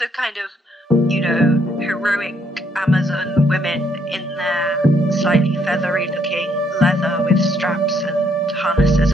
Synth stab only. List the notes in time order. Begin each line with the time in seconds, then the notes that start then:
0.90 D3 F3 G3 A#3
1.39 D3 F3 G3 A#3
2.87 D3 F3 G3 A#3
3.36 D3 F3 G3 A#3
4.84 D3 F3 G3 A#3
5.33 D3 F3 G3 A#3
6.80 D3 F3 G3 A#3
7.30 D3 F3 G3 A#3
8.77 D3 F3 G3 A#3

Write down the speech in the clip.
of kind of, you know, heroic Amazon women in their slightly feathery looking leather with straps and harnesses